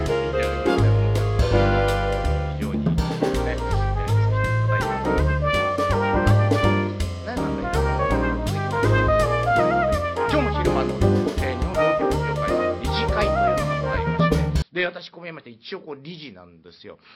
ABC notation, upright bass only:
X:1
M:4/4
L:1/8
Q:"Swing" 1/4=164
K:Cm
V:1 name="Upright bass" clef=bass
_D,,3 z A,,,4 | G,,,4 D,,4 | C,,2 B,,,2 G,,,2 A,,,2 | =A,,,2 C,,2 D,,2 ^F,,2 |
G,,2 A,,2 G,,2 F,,2 | (3E,, _D,, B,,, D,,2 B,,,2 G,,,2 | A,,,2 B,,,2 C,,2 F,,2 | D,,2 C,,2 G,, z F,,2 |
E,, z D,,2 F,,2 E,,2 | C,,2 D,,2 E,,2 D,,2 |]